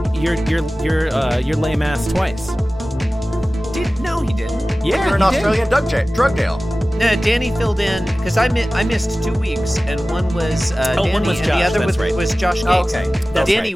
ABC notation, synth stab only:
X:1
M:4/4
L:1/16
Q:1/4=142
K:Am
V:1 name="Synth stab"
z [E,A,E] z [E,A,E] z12 | z [E,A,E] z [E,A,E] z12 | z [E,A,E] z [E,A,E] z12 | z [E,A,E] z [E,A,E] z12 |
z [E,A,E] z [E,A,E] z12 | z [E,A,E] z [E,A,E] z12 | z [E,A,E] z [E,A,E] z6 [E,A,E] z4 z | z [E,A,E] z [E,A,E] z12 |]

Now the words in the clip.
your your your uh your lame ass twice. Did no, he didn't. Yeah, when you're in he did. Australian drug, ja- drug jail. No, Danny filled in because I mi- I missed two weeks, and one was uh, Oh, Danny, one was and the other was, right. was Josh Oh, okay. That's Danny